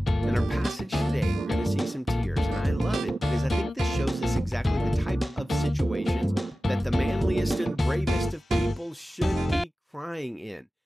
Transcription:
0.07 fingered electric bass G1, clean electric guitar A#3 F4 A4, kick, closed hi-hat
0.22 tonewheel organ F3 A3 A#3 D4, closed hi-hat, muted conga
0.36 baritone saxophone G4, kick, closed hi-hat
0.51 fingered electric bass C2, baritone saxophone F4, muted clean electric guitar stroke, closed hi-hat
0.64 baritone saxophone G4, snare, closed hi-hat, muted conga
0.79 muted clean electric guitar stroke, muted fingered electric bass stroke, muted conga, low conga
0.92 fingered electric bass D2, tonewheel organ F3 A3 A#3 C4, clean electric guitar A#3 F4 A4, baritone saxophone D4, open hi-hat
1.09 muted clean electric guitar stroke, closed hi-hat
1.21 fingered electric bass G2, tonewheel organ F3 A3 A#3 C4, baritone saxophone F4, muted clean electric guitar stroke, kick, closed hi-hat, muted conga, high conga
1.29 tonewheel organ D4
1.37 muted conga
1.49 clean electric guitar A#3 F4 A4, muted fingered electric bass stroke, kick, closed hi-hat
1.66 fingered electric bass G2, muted clean electric guitar stroke, closed hi-hat, high conga
1.79 muted clean electric guitar stroke, snare, closed hi-hat, muted conga
2.07 fingered electric bass A#1, clean electric guitar A#3 F4 A4, closed hi-hat, high conga, low conga
2.23 fingered electric bass F#1, muted clean electric guitar stroke, closed hi-hat
2.36 fingered electric bass G1, tonewheel organ F3 A3 A#3 D4, clean electric guitar A#3 F4 A4, kick, closed hi-hat
2.52 baritone saxophone D4, closed hi-hat
2.65 tonewheel organ F3 A3 A#3 C4, kick, closed hi-hat
2.79 fingered electric bass A#1, baritone saxophone F4, muted clean electric guitar stroke, closed hi-hat
2.93 baritone saxophone G4, snare, closed hi-hat, muted conga
3.08 muted clean electric guitar stroke, muted fingered electric bass stroke, muted conga, low conga
3.21 fingered electric bass D2, clean electric guitar A#3 F4 A4, baritone saxophone D4, open hi-hat
3.37 muted clean electric guitar stroke, closed hi-hat
3.50 tonewheel organ F3 A3 A#3 D4, clean electric guitar A#3 F4 A4, baritone saxophone F4, kick, closed hi-hat, high conga
3.67 muted clean electric guitar stroke
3.79 tonewheel organ F3 A3 A#3 B3, clean electric guitar A#3 F4 A4, baritone saxophone F4, muted fingered electric bass stroke, kick, closed hi-hat
3.87 tonewheel organ C4
3.94 fingered electric bass C2, muted clean electric guitar stroke, closed hi-hat, high conga
4.07 muted clean electric guitar stroke, snare, closed hi-hat
4.23 fingered electric bass A#1, clean electric guitar A#3 F4 A4
4.36 fingered electric bass F1, muted clean electric guitar stroke, closed hi-hat, high conga, low conga
4.52 fingered electric bass F#1, muted clean electric guitar stroke, closed hi-hat
4.64 fingered electric bass G1, clean electric guitar A3 E4 G#4, kick, closed hi-hat
4.76 tonewheel organ F3 A3 A#3 D4, clean electric guitar A#3 F4 A4, closed hi-hat
4.93 kick, closed hi-hat
5.08 fingered electric bass C2, muted clean electric guitar stroke, closed hi-hat
5.21 snare, closed hi-hat, muted conga
5.37 muted fingered electric bass stroke, muted clean electric guitar stroke, low conga
5.50 fingered electric bass D2, tonewheel organ F3 A3 A#3 D4, clean electric guitar A#3 F4 A4, open hi-hat
5.65 muted clean electric guitar stroke, closed hi-hat
5.79 tonewheel organ F3 A3 A#3 C4, muted clean electric guitar stroke, kick, closed hi-hat, muted conga, high conga
5.95 muted conga
6.06 clean electric guitar A#3 F4 A4, muted fingered electric bass stroke, kick, closed hi-hat
6.22 fingered electric bass G2, muted clean electric guitar stroke, closed hi-hat, high conga
6.36 muted clean electric guitar stroke, snare, closed hi-hat
6.51 muted conga
6.64 fingered electric bass G2, clean electric guitar A#3 F4 A4, closed hi-hat, high conga, low conga
6.79 fingered electric bass F#1, muted clean electric guitar stroke, closed hi-hat
6.93 fingered electric bass G1, tonewheel organ F3 A3 A#3 D4, clean electric guitar A#3 F4 A4, kick, closed hi-hat, muted conga
7.08 snare, closed hi-hat, muted conga
7.21 tonewheel organ F3 A3 A#3 D4, kick, closed hi-hat
7.37 fingered electric bass G1, muted clean electric guitar stroke, closed hi-hat
7.50 snare, closed hi-hat
7.65 muted fingered electric bass stroke, muted clean electric guitar stroke, muted conga, low conga
7.79 fingered electric bass D2, clean electric guitar A#3 F4 A4, kick, open hi-hat
7.94 muted clean electric guitar stroke, closed hi-hat
8.07 fingered electric bass G1, tonewheel organ F3 A3 A#3 F4, clean electric guitar A#3 F4 A4, baritone saxophone F4, kick, snare, crash
8.50 fingered electric bass G1, tonewheel organ F3 A3 A#3 F4, clean electric guitar A#3 F4 A4, baritone saxophone F4, kick, snare, crash
9.20 fingered electric bass F1, tonewheel organ G3 A3 C4 D#4, clean electric guitar D#4 G4 A4, kick, closed hi-hat, crash, muted conga
9.36 baritone saxophone F4, closed hi-hat, muted conga
9.49 tenor saxophone F4, kick, closed hi-hat

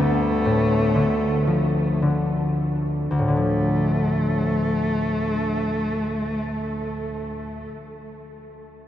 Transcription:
Already playing: cello A3
0.00 harp D2
0.45 harp A2
0.95 harp D3
1.47 harp F3
2.02 harp D3
3.11 harp D2
3.19 harp A2
3.23 cello A3
3.28 harp D3
3.36 harp F3

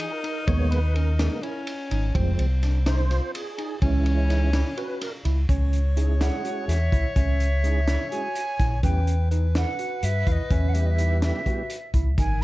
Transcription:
Already playing: alto saxophone D#4
0.00 tonewheel organ G#4, ride
0.11 tonewheel organ A#4
0.24 tine electric piano D#4, ride
0.47 fingered electric bass D#2, tonewheel organ G#3 A#3 B3 C#5, tine electric piano B3, kick, ride
0.71 tonewheel organ B4, ride
0.94 tine electric piano C#4, tonewheel organ A#4, ride
1.19 tonewheel organ G#3 A#3 B3, tine electric piano D#4, snare, ride
1.43 alto saxophone C#4, tine electric piano E4, ride
1.67 ride
1.91 fingered electric bass G#1, tine electric piano D#4, ride
2.15 fingered electric bass F1, tonewheel organ F3 G#3 C4, alto saxophone C4, tine electric piano C4, kick, ride
2.39 fingered electric bass C2, ride
2.63 tine electric piano D4, snare, ride
2.86 tine electric piano D#4, tonewheel organ C5, snare, ride
3.11 tine electric piano F4, snare, ride
3.35 tonewheel organ G#4, ride
3.58 tine electric piano D#4, ride
3.82 fingered electric bass C#2, tonewheel organ E3 G#3 C#4 E4, tine electric piano C#4, alto saxophone C#4, kick, ride
4.06 ride
4.30 tine electric piano D#4, snare, ride
4.53 tine electric piano E4, snare, ride
4.77 tine electric piano F#4, tonewheel organ B4, ride
5.01 tonewheel organ A#4, snare, ride
5.25 fingered electric bass C#2, tine electric piano E4, ride
5.49 fingered electric bass C#2, tine electric piano C#4, alto saxophone C#5, kick, closed hi-hat
5.73 closed hi-hat
5.97 tonewheel organ G#3 C#4 E4 G#4, tine electric piano D#4, closed hi-hat
6.20 tine electric piano E4, flute F#5, snare, closed hi-hat
6.44 tonewheel organ G#3 C#4 E4 G#4, tine electric piano F#4, closed hi-hat
6.68 fingered electric bass E2, flute E5, snare, closed hi-hat
6.92 fingered electric bass C#2, tine electric piano E4, kick, closed hi-hat
7.16 fingered electric bass C#2, tine electric piano C#4, flute E5, kick, closed hi-hat
7.40 closed hi-hat
7.63 tonewheel organ G#3 C#4 E4 G#4, tine electric piano D#4, closed hi-hat
7.88 tine electric piano E4, snare, closed hi-hat
8.10 tonewheel organ G#3 C#4 E4 G#4, tine electric piano F#4, flute G#5, closed hi-hat
8.35 closed hi-hat
8.60 fingered electric bass A#1, tine electric piano E4, kick, snare, closed hi-hat
8.83 fingered electric bass E2, tonewheel organ G3 B3 E4 G4, tine electric piano C#4, alto saxophone B4, flute G5, kick, closed hi-hat
9.07 closed hi-hat
9.31 tine electric piano D#4, alto saxophone B4, closed hi-hat
9.55 tine electric piano E4, flute F#5, snare, closed hi-hat
9.79 tine electric piano F#4, closed hi-hat
10.03 fingered electric bass G2, flute E5, closed hi-hat
10.27 fingered electric bass E2, tine electric piano E4, flute F5, kick, closed hi-hat
10.32 flute D#5
10.50 fingered electric bass E2, tine electric piano C#4, flute E5, kick, closed hi-hat
10.69 flute F#5
10.73 tonewheel organ G3 B3 E4 G4, flute E5, closed hi-hat
10.86 flute D#5
10.90 flute E5
10.98 tine electric piano D#4, closed hi-hat
11.22 tine electric piano E4, flute E5, snare, closed hi-hat
11.46 tonewheel organ G3 B3 E4 G4, tine electric piano F#4, kick, closed hi-hat
11.70 closed hi-hat
11.94 fingered electric bass C#2, tine electric piano E4, kick, closed hi-hat
12.18 fingered electric bass G#1, tine electric piano D#4, alto saxophone A#4, flute G#5, kick, closed hi-hat

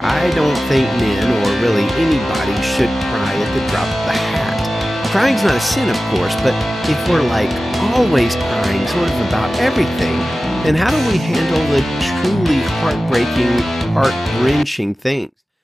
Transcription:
Already playing: distorted electric guitar C4, string section C4 C5, lead electric guitar C5
0.08 picked electric bass C2, distorted electric guitar C3 G3 C4, string section E3 G3 G4, kick, china
0.32 picked electric bass C2, kick
0.36 lead electric guitar B4
0.54 picked electric bass C2, lead electric guitar E5, snare, china
0.77 picked electric bass A1, distorted electric guitar C3 G3 C4, kick
0.99 picked electric bass C2, lead electric guitar E5, kick, china
1.21 distorted electric guitar C3 G3 C4, kick
1.44 picked electric bass C2, distorted electric guitar C3 G3 C4, lead electric guitar D5, snare, china
1.67 picked electric bass A2, lead electric guitar C5
1.88 picked electric bass C2, distorted electric guitar C3 G3 C4, kick, china
2.11 picked electric bass C2, kick
2.34 picked electric bass C2, snare, china
2.56 picked electric bass C2, distorted electric guitar C3 G3 C4, kick
2.79 picked electric bass C2, kick, china
3.01 distorted electric guitar C3 G3 C4, kick
3.23 picked electric bass G1, distorted electric guitar C3 G3 C4, snare
3.35 high tom
3.46 picked electric bass C2, mid tom
3.58 floor tom
3.68 picked electric bass A1, distorted electric guitar A2 E3 A3, string section E3 A3 A4, lead electric guitar E5, kick, china, crash
3.91 picked electric bass A1, kick
4.14 picked electric bass A1, snare, china
4.36 picked electric bass G1, distorted electric guitar A2 E3 A3, kick
4.59 picked electric bass A1, lead electric guitar A5, kick, china
4.80 distorted electric guitar A2 E3 A3, kick
5.03 picked electric bass A1, distorted electric guitar A2 E3 A3, snare, china
5.26 picked electric bass G2
5.48 picked electric bass A1, distorted electric guitar A2 E3 A3, lead electric guitar G5, kick, china
5.71 picked electric bass A1, lead electric guitar F5, kick
5.93 picked electric bass A1, lead electric guitar E5, snare, china
6.15 picked electric bass A1, distorted electric guitar A2 E3 A3, kick
6.38 picked electric bass A1, kick, china
6.60 distorted electric guitar A2 E3 A3, kick
6.82 picked electric bass E1, distorted electric guitar A2 E3 A3, snare, china
7.05 picked electric bass E1, distorted electric guitar E2 B2 E3, string section G3 B3 G4 B4, lead electric guitar D5, kick
7.28 picked electric bass E1, china
7.51 picked electric bass E1, kick
7.72 picked electric bass E1, distorted electric guitar E2 B2 E3, lead electric guitar E5, snare, china
7.96 picked electric bass D2, kick
8.17 picked electric bass E1, distorted electric guitar E2 B2 E3, lead electric guitar E5, kick, china
8.40 distorted electric guitar E2 B2 E3, kick
8.63 picked electric bass E1, lead electric guitar F5, snare, china
8.85 picked electric bass D2, distorted electric guitar E2 B2 E3, lead electric guitar E5
9.08 picked electric bass E1, kick, china
9.31 picked electric bass E1, kick
9.47 lead electric guitar D5
9.53 picked electric bass E1, distorted electric guitar E2 B2 E3, snare, china
9.76 picked electric bass E1, kick
9.98 picked electric bass E1, distorted electric guitar E2 B2 E3, kick, snare
10.20 distorted electric guitar E2 B2 E3, high tom
10.33 high tom
10.43 picked electric bass B1, mid tom
10.66 picked electric bass G1, floor tom
10.78 floor tom
10.88 picked electric bass A1, distorted electric guitar A2 E3 A3, string section E3 A3 C4 A4 C5, kick, crash, china
11.11 picked electric bass A1, distorted electric guitar A2 E3, kick
11.33 picked electric bass C2, distorted electric guitar C3 G3 C4, snare, china
11.55 picked electric bass E2, distorted electric guitar E3 B3 E4, kick
11.77 picked electric bass D2, distorted electric guitar D3 A3 D4, kick, china
11.99 picked electric bass F2, distorted electric guitar F3 C4 F4, kick
12.23 picked electric bass A1, distorted electric guitar A2 E3, snare, china
12.45 picked electric bass E2, distorted electric guitar E3 B3 E4, kick
12.67 picked electric bass A1, distorted electric guitar A2 E3 A3, string section D5, kick, china
12.91 picked electric bass A1, distorted electric guitar A2 E3, kick
13.12 picked electric bass D#2, distorted electric guitar D#3 A#3 D#4, snare, china
13.35 picked electric bass C2, distorted electric guitar C3 G3 C4, kick
13.58 picked electric bass E2, distorted electric guitar E3 B3 E4, kick, china
13.81 picked electric bass A1, distorted electric guitar A2 E3, kick
14.03 picked electric bass F2, distorted electric guitar F3 C4 F4, snare, china
14.25 picked electric bass A1, distorted electric guitar A2 E3 A3, kick
14.48 picked electric bass F1, distorted electric guitar F2 C3 F3, string section C3 F3 F4 F5, kick, china

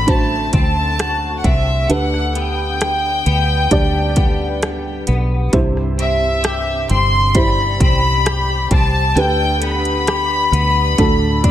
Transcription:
Already playing: fingered electric bass A1, felt piano A2 D4 F#4 C5, clean electric guitar D3 C4 F#4
0.07 clean electric guitar A3, felt piano D4 F#4 C5, violin section A5, kick, closed hi-hat
0.53 fingered electric bass D2, clean electric guitar C4, violin section A5, kick, closed hi-hat
0.99 clean electric guitar F#4, cross-stick, closed hi-hat
1.39 violin section F#5
1.44 fingered electric bass C2, clean electric guitar C4, violin section E5, kick, closed hi-hat
1.89 fingered electric bass D2, felt piano D3 D4 G4 B4, clean electric guitar D3, violin section F#5, closed hi-hat
2.14 cross-stick
2.35 clean electric guitar B3, violin section G5, closed hi-hat
2.81 cross-stick, closed hi-hat
3.26 fingered electric bass D2, clean electric guitar B3, closed hi-hat
3.71 fingered electric bass D2, clean electric guitar G3, felt piano D4 G4 D5, kick, closed hi-hat
4.16 clean electric guitar B3, kick, closed hi-hat
4.62 cross-stick, closed hi-hat
5.07 fingered electric bass B1, clean electric guitar B3, closed hi-hat
5.53 fingered electric bass C2, felt piano G2 E4 G4 C5, clean electric guitar C3, kick, closed hi-hat
5.77 cross-stick
5.98 clean electric guitar C4, violin section E5, closed hi-hat
6.43 clean electric guitar G4, cross-stick, closed hi-hat
6.89 fingered electric bass G1, clean electric guitar C4, violin section C6, closed hi-hat
7.34 clean electric guitar G3, felt piano E4 G4 C5, violin section B5, kick, closed hi-hat
7.80 fingered electric bass C2, clean electric guitar C4, violin section B5, kick, closed hi-hat
8.26 clean electric guitar G4, cross-stick, closed hi-hat
8.71 fingered electric bass C2, clean electric guitar C4, violin section A5, kick, closed hi-hat
9.16 fingered electric bass D2, clean electric guitar D3, felt piano D3 D4 G4 B4, violin section G5, closed hi-hat
9.62 clean electric guitar B3, violin section B5, closed hi-hat
9.85 closed hi-hat
10.07 clean electric guitar G4, cross-stick, closed hi-hat
10.52 fingered electric bass D2, clean electric guitar B3, closed hi-hat
10.98 fingered electric bass D2, felt piano A2 D4 F#4 A4, clean electric guitar D3, kick, closed hi-hat
11.44 clean electric guitar D4, violin section D4 D5, kick, closed hi-hat

